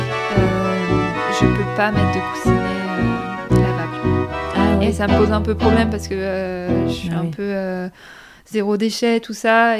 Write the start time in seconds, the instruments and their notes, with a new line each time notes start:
Already playing: bandoneon A4 C#5 E5
0.09 violin section F#4, bandoneon A4 D5 F#5
0.35 double bass A1, nylon-string guitar D3 A3 D4 F#4, string section A3 D4 F#4
0.61 violin section E4, bandoneon A4 E5
0.87 double bass A1, nylon-string guitar D3 A3 D4 F#4, string section A3 D4 F#4
1.13 violin section D#4, bandoneon F#4 B4 D#5
1.40 double bass B1, nylon-string guitar B2 F#3 B3 D#4 F#4, string section B3 D#4 F#4
1.66 violin section B3, bandoneon B4
1.92 double bass F#1, nylon-string guitar B2 F#3 B3 D#4 F#4, string section B3 D#4 F#4, violin section D#4, bandoneon F#4 B4 D#5
2.31 violin section D#4, bandoneon D#5
2.44 double bass A#1, nylon-string guitar A#3 C#4 F#4, string section A#3 C#4 F#4, violin section C#4, bandoneon F#4 A#4 C#5
2.83 violin section D#4, bandoneon F#4 A#4 D#5
2.97 double bass A#1, nylon-string guitar A#3 C#4 F#4, string section A#3 C#4 F#4
3.36 violin section C#4, bandoneon C#5
3.50 double bass B1, nylon-string guitar B2 F#3 B3 D#4 F#4, violin section B3, string section B3 D#4 F#4, bandoneon D#4 F#4 B4
3.90 violin section D#4, bandoneon F#4 B4 D#5
4.02 double bass F#1, nylon-string guitar B2 F#3 B3 D#4 F#4, string section B3 D#4 F#4
4.29 double bass D2, violin section E4, bandoneon G4 E5
4.33 bandoneon B4
4.55 double bass E2, nylon-string guitar G3 B3 E4, violin section B3 E4 G4, string section B3 E4 G4, bandoneon G4 B4 E5
5.07 double bass E2, nylon-string guitar G3 B3 E4, violin section B3 E4 G4, string section B3 E4 G4, bandoneon G4 B4 E5
5.61 double bass E2, nylon-string guitar G3 B3 E4, violin section B3 E4 G4, string section B3 E4 G4, bandoneon G4 B4 E5
6.67 nylon-string guitar E2 B2 E3 G3 B3 E4, double bass E2, string section B3 E4 G4